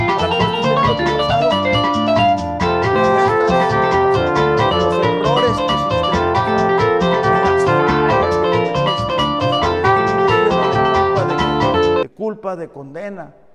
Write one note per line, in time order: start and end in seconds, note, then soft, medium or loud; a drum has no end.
0.00 0.85 F2 medium
0.00 1.49 F3 medium
0.00 0.45 A3 medium
0.00 0.85 C4 medium
0.00 1.50 F4 medium
0.00 2.57 F5 medium
0.00 0.84 G5 medium
0.00 2.58 A5 medium
0.08 0.19 G4 medium
0.08 cross-stick medium
0.08 low agogo medium
0.08 shekere soft
0.18 0.30 F2 medium
0.18 0.31 A4 loud
0.18 closed hi-hat medium
0.18 shekere medium
0.31 0.41 A#4 medium
0.31 shekere soft
0.39 0.64 A#2 medium
0.39 0.61 F3 medium
0.39 0.54 A4 medium
0.39 kick medium
0.39 cross-stick medium
0.39 low agogo medium
0.39 shekere loud
0.54 0.64 A#4 medium
0.62 0.83 D3 medium
0.62 0.75 C5 loud
0.62 closed hi-hat medium
0.62 shekere medium
0.77 0.87 C#5 medium
0.83 0.96 D2 loud
0.83 2.58 D3 medium
0.83 2.60 D5 medium
0.83 kick loud
0.83 cross-stick medium
0.83 low agogo medium
0.83 shekere medium
0.87 0.98 D5 medium
0.97 1.26 D2 medium
0.97 1.08 F4 medium
0.97 shekere soft
1.06 1.19 A4 medium
1.06 cross-stick medium
1.06 closed hi-hat medium
1.06 low agogo medium
1.06 shekere medium
1.19 1.30 D5 medium
1.28 1.40 D3 medium
1.28 1.40 C4 medium
1.28 1.41 F5 medium
1.28 kick medium
1.28 shekere medium
1.40 1.73 D4 medium
1.40 1.51 E5 medium
1.40 shekere soft
1.50 1.71 G2 medium
1.50 2.16 F4 medium
1.50 1.63 D5 loud
1.50 closed hi-hat medium
1.50 low agogo medium
1.50 shekere medium
1.62 1.74 C5 medium
1.62 shekere soft
1.72 2.39 D4 medium
1.72 2.05 D5 medium
1.72 kick medium
1.72 shekere loud
1.84 cross-stick medium
1.84 low agogo medium
1.84 shekere soft
1.93 2.15 A2 medium
1.93 closed hi-hat soft
1.93 shekere medium
2.06 2.17 E5 loud
2.06 shekere soft
2.16 2.37 G2 medium
2.16 2.58 A2 medium
2.16 4.37 F4 medium
2.16 2.31 F5 loud
2.16 kick medium
2.16 cross-stick medium
2.16 low agogo medium
2.16 shekere medium
2.28 shekere soft
2.38 2.58 F2 medium
2.38 2.59 D4 medium
2.38 closed hi-hat medium
2.38 shekere medium
2.60 2.92 F2 loud
2.60 4.37 F2 medium
2.60 2.83 C4 medium
2.60 2.87 F4 medium
2.60 2.83 A4 medium
2.60 12.03 F5 medium
2.60 4.35 G5 medium
2.60 12.03 A5 medium
2.60 kick medium
2.60 cross-stick medium
2.60 low agogo medium
2.60 shekere medium
2.64 2.86 C3 medium
2.82 3.30 C3 medium
2.82 3.28 C4 soft
2.82 2.95 G4 medium
2.82 3.30 G4 loud
2.82 cross-stick medium
2.82 closed hi-hat soft
2.82 low agogo medium
2.82 shekere loud
2.95 3.15 A2 medium
2.95 3.16 C5 medium
3.04 4.80 F3 medium
3.04 kick medium
3.04 shekere medium
3.18 3.27 G4 medium
3.25 3.50 A4 loud
3.25 kick medium
3.25 cross-stick medium
3.25 closed hi-hat soft
3.25 low agogo medium
3.25 shekere medium
3.29 3.50 F3 medium
3.47 3.60 F3 medium
3.47 3.93 C4 medium
3.47 3.70 G4 medium
3.47 3.61 C5 medium
3.47 kick medium
3.47 shekere medium
3.52 3.71 C3 medium
3.60 3.82 A4 medium
3.60 cross-stick medium
3.60 low agogo medium
3.69 3.81 D2 medium
3.69 4.35 C3 medium
3.69 4.18 G4 medium
3.69 closed hi-hat medium
3.69 shekere medium
3.75 4.17 C3 medium
3.81 3.93 A4 medium
3.81 shekere soft
3.91 4.03 F2 medium
3.91 4.14 C4 medium
3.91 4.14 G4 medium
3.91 kick medium
3.91 cross-stick medium
3.91 low agogo medium
3.91 shekere medium
4.13 4.26 E2 medium
4.13 4.61 D3 medium
4.13 4.37 C4 medium
4.13 4.61 F4 medium
4.13 4.26 C5 medium
4.13 closed hi-hat medium
4.13 shekere loud
4.26 muted clean electric guitar stroke medium
4.26 shekere soft
4.36 4.68 D2 medium
4.36 5.69 D3 medium
4.36 5.02 D4 medium
4.36 4.58 A4 medium
4.36 6.11 D5 medium
4.36 kick medium
4.36 cross-stick medium
4.36 low agogo medium
4.36 shekere medium
4.57 4.71 E3 medium
4.57 4.71 G4 medium
4.57 4.71 C5 medium
4.57 cross-stick medium
4.57 closed hi-hat medium
4.57 low agogo medium
4.57 shekere medium
4.71 4.91 F2 loud
4.71 5.12 F3 medium
4.71 5.12 A4 medium
4.71 4.92 D5 medium
4.80 5.90 F3 medium
4.80 kick medium
4.80 shekere medium
4.92 5.02 C5 medium
5.03 6.10 D4 medium
5.03 5.24 A#4 medium
5.03 closed hi-hat soft
5.03 low agogo medium
5.03 shekere medium
5.24 5.36 D3 loud
5.24 8.10 F4 medium
5.24 5.36 C5 medium
5.24 kick medium
5.24 shekere medium
5.36 5.57 D5 medium
5.36 cross-stick medium
5.36 low agogo medium
5.46 5.58 C2 medium
5.46 6.10 A2 medium
5.46 closed hi-hat soft
5.46 shekere medium
5.58 5.68 C5 medium
5.58 shekere soft
5.68 5.80 D2 medium
5.68 5.90 D5 medium
5.68 kick medium
5.68 cross-stick medium
5.68 low agogo medium
5.68 shekere medium
5.90 6.02 E2 medium
5.90 6.13 E3 medium
5.90 6.02 C5 medium
5.90 closed hi-hat soft
5.90 shekere medium
6.03 6.13 D5 medium
6.03 shekere soft
6.12 7.88 F2 medium
6.12 6.44 F2 loud
6.12 6.36 C3 medium
6.12 6.35 C4 medium
6.12 6.36 F4 medium
6.12 6.34 A4 medium
6.12 7.86 G5 medium
6.12 kick medium
6.12 cross-stick medium
6.12 low agogo medium
6.12 shekere medium
6.35 6.81 C3 medium
6.35 6.79 C4 soft
6.35 6.80 G4 loud
6.35 6.46 G4 medium
6.35 cross-stick medium
6.35 closed hi-hat soft
6.35 low agogo medium
6.35 shekere medium
6.46 6.67 A2 medium
6.46 6.68 A4 medium
6.57 8.30 F3 medium
6.57 kick medium
6.57 shekere medium
6.69 6.78 G4 medium
6.78 7.01 F3 medium
6.78 7.01 C4 medium
6.78 6.99 A4 loud
6.78 7.00 A#4 medium
6.78 kick medium
6.78 cross-stick medium
6.78 closed hi-hat soft
6.78 low agogo medium
6.78 shekere medium
7.00 7.22 C3 medium
7.00 7.12 F3 medium
7.00 7.43 C4 medium
7.00 7.20 G4 medium
7.00 7.12 C5 medium
7.00 kick medium
7.00 shekere medium
7.11 7.34 A4 medium
7.11 cross-stick medium
7.11 low agogo medium
7.22 7.33 D2 medium
7.22 7.64 C3 medium
7.22 7.87 C3 medium
7.22 7.63 G4 loud
7.22 closed hi-hat soft
7.22 shekere medium
7.35 7.44 A4 medium
7.35 shekere soft
7.43 7.55 F2 medium
7.43 7.65 C4 medium
7.43 7.65 G4 medium
7.43 kick medium
7.43 cross-stick medium
7.43 low agogo medium
7.43 shekere medium
7.66 7.77 D3 medium
7.66 8.08 D3 medium
7.66 7.88 C4 medium
7.66 8.07 F4 medium
7.66 7.78 C5 medium
7.66 closed hi-hat medium
7.66 shekere medium
7.79 7.88 A4 medium
7.87 8.19 D2 loud
7.87 9.60 D3 medium
7.87 8.52 D4 medium
7.87 8.09 A4 medium
7.87 9.62 D5 medium
7.87 kick medium
7.87 cross-stick medium
7.87 low agogo medium
7.87 shekere medium
8.09 8.23 E3 medium
8.09 8.75 F4 medium
8.09 8.25 G4 medium
8.09 8.21 C5 medium
8.09 cross-stick medium
8.09 closed hi-hat soft
8.09 low agogo medium
8.09 shekere medium
8.20 8.41 F2 loud
8.20 8.65 F3 medium
8.20 8.66 A4 medium
8.20 8.43 D5 medium
8.30 10.07 F3 medium
8.30 kick medium
8.30 shekere medium
8.44 8.54 C5 medium
8.52 8.65 C4 medium
8.52 8.74 A#4 medium
8.52 closed hi-hat soft
8.52 low agogo medium
8.52 shekere medium
8.65 9.18 D4 soft
8.65 shekere soft
8.75 8.87 D3 medium
8.75 9.42 F4 medium
8.75 8.86 C5 medium
8.75 kick medium
8.75 shekere medium
8.86 9.08 D5 medium
8.86 cross-stick medium
8.86 low agogo medium
8.96 9.08 C2 medium
8.96 9.60 A2 medium
8.96 closed hi-hat soft
8.96 shekere medium
9.09 9.18 C5 medium
9.09 shekere soft
9.18 9.30 D2 medium
9.18 9.61 D4 medium
9.18 9.40 D5 medium
9.18 kick medium
9.18 cross-stick medium
9.18 low agogo medium
9.18 shekere medium
9.40 9.52 C3 medium
9.40 11.61 F4 medium
9.40 9.52 C5 medium
9.40 closed hi-hat soft
9.40 shekere medium
9.52 9.62 D5 medium
9.52 shekere soft
9.62 9.93 F2 medium
9.62 11.38 F2 medium
9.62 9.73 C3 medium
9.62 9.85 C4 medium
9.62 9.72 F4 medium
9.62 9.84 A4 medium
9.62 11.37 G5 medium
9.62 kick loud
9.62 cross-stick medium
9.62 low agogo medium
9.62 shekere medium
9.83 10.26 C3 medium
9.83 10.29 C4 soft
9.83 10.25 G4 loud
9.83 9.96 G4 medium
9.83 cross-stick medium
9.83 closed hi-hat soft
9.83 low agogo medium
9.83 shekere loud
9.96 10.17 A2 medium
9.96 10.17 A4 medium
10.07 11.82 F3 medium
10.07 kick medium
10.07 shekere medium
10.18 10.28 G4 medium
10.28 10.49 F3 medium
10.28 10.50 C4 medium
10.28 10.49 A4 loud
10.28 10.49 A#4 medium
10.28 kick medium
10.28 cross-stick medium
10.28 closed hi-hat soft
10.28 low agogo medium
10.28 shekere medium
10.50 10.72 C3 medium
10.50 10.62 F3 medium
10.50 10.95 C4 medium
10.50 10.71 G4 medium
10.50 10.62 C5 medium
10.50 kick medium
10.50 shekere medium
10.61 10.83 A4 medium
10.61 cross-stick medium
10.61 low agogo medium
10.72 10.84 D2 medium
10.72 11.36 C3 medium
10.72 11.19 C3 medium
10.72 11.19 G4 loud
10.72 closed hi-hat soft
10.72 shekere medium
10.85 10.94 A4 medium
10.85 shekere soft
10.94 11.05 F2 medium
10.94 11.17 C4 soft
10.94 11.16 G4 medium
10.94 kick medium
10.94 cross-stick medium
10.94 low agogo medium
10.94 shekere medium
11.16 11.27 D3 medium
11.16 11.64 D3 medium
11.16 11.39 C4 medium
11.16 11.63 F4 medium
11.16 muted clean electric guitar stroke medium
11.16 closed hi-hat soft
11.16 shekere loud
11.29 11.39 A4 medium
11.29 shekere soft
11.38 11.70 D2 loud
11.38 12.03 D3 medium
11.38 12.03 D4 medium
11.38 11.60 A4 medium
11.38 12.03 D5 medium
11.38 kick medium
11.38 cross-stick medium
11.38 low agogo medium
11.38 shekere medium
11.60 11.73 E3 medium
11.60 12.03 F4 medium
11.60 11.73 G4 medium
11.60 11.73 C5 medium
11.60 cross-stick medium
11.60 closed hi-hat medium
11.60 low agogo medium
11.60 shekere medium
11.73 11.93 F2 loud
11.73 12.03 F3 medium
11.73 12.03 A4 medium
11.73 11.94 A4 medium
11.83 12.03 F3 medium
11.83 kick medium
11.83 shekere medium
11.96 12.03 C5 medium